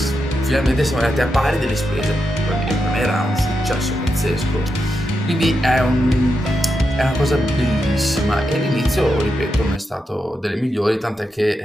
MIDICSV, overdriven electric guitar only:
0, 0, Header, 1, 2, 480
1, 0, Start_track
1, 0, Tempo, 684151
1, 936, Time_signature, 4, 2, 24, 8
1, 6855, End_track
2, 0, Start_track
2, 0, Title_t, "Overdriven electric guitar"
2, 0, Program_c, 0, 29
2, 0, Note_on_c, 0, 49, 72
2, 0, Note_on_c, 0, 52, 61
2, 0, Note_on_c, 0, 56, 65
2, 206, Note_off_c, 0, 52, 0
2, 215, Note_on_c, 0, 52, 63
2, 444, Note_off_c, 0, 49, 0
2, 453, Note_on_c, 0, 49, 71
2, 693, Note_off_c, 0, 56, 0
2, 696, Note_on_c, 0, 56, 69
2, 929, Note_on_c, 0, 44, 69
2, 934, Note_off_c, 0, 49, 0
2, 935, Note_off_c, 0, 52, 0
2, 1180, Note_on_c, 0, 51, 62
2, 1404, Note_off_c, 0, 51, 0
2, 1413, Note_on_c, 0, 51, 78
2, 1655, Note_on_c, 0, 54, 66
2, 1676, Note_off_c, 0, 56, 0
2, 1898, Note_on_c, 0, 60, 64
2, 2131, Note_off_c, 0, 44, 0
2, 2136, Note_off_c, 0, 54, 0
2, 2144, Note_on_c, 0, 54, 62
2, 2377, Note_off_c, 0, 51, 0
2, 2385, Note_on_c, 0, 51, 64
2, 2605, Note_off_c, 0, 60, 0
2, 2613, Note_on_c, 0, 60, 71
2, 2859, Note_on_c, 0, 44, 65
2, 3090, Note_off_c, 0, 51, 0
2, 3099, Note_on_c, 0, 51, 67
2, 3325, Note_off_c, 0, 51, 0
2, 3334, Note_on_c, 0, 51, 70
2, 3339, Note_off_c, 0, 54, 0
2, 3573, Note_on_c, 0, 54, 61
2, 3801, Note_off_c, 0, 60, 0
2, 3809, Note_on_c, 0, 60, 59
2, 4041, Note_off_c, 0, 54, 0
2, 4049, Note_on_c, 0, 54, 58
2, 4057, Note_off_c, 0, 44, 0
2, 4277, Note_off_c, 0, 51, 0
2, 4286, Note_on_c, 0, 51, 69
2, 4524, Note_off_c, 0, 60, 0
2, 4533, Note_on_c, 0, 60, 70
2, 4764, Note_off_c, 0, 51, 0
2, 4767, Note_on_c, 0, 49, 63
2, 4773, Note_off_c, 0, 54, 0
2, 4774, Note_off_c, 0, 60, 0
2, 5014, Note_on_c, 0, 52, 71
2, 5245, Note_off_c, 0, 49, 0
2, 5254, Note_on_c, 0, 49, 70
2, 5491, Note_off_c, 0, 52, 0
2, 5499, Note_on_c, 0, 52, 54
2, 5738, Note_on_c, 0, 56, 64
2, 5973, Note_off_c, 0, 52, 0
2, 5981, Note_on_c, 0, 52, 63
2, 6214, Note_off_c, 0, 49, 0
2, 6223, Note_on_c, 0, 49, 64
2, 6447, Note_off_c, 0, 56, 0
2, 6455, Note_on_c, 0, 56, 70
2, 6685, Note_off_c, 0, 49, 0
2, 6693, Note_on_c, 0, 49, 59
2, 6855, Note_off_c, 0, 49, 0
2, 6855, Note_off_c, 0, 52, 0
2, 6855, Note_off_c, 0, 56, 0
2, 6855, End_track
0, 0, End_of_file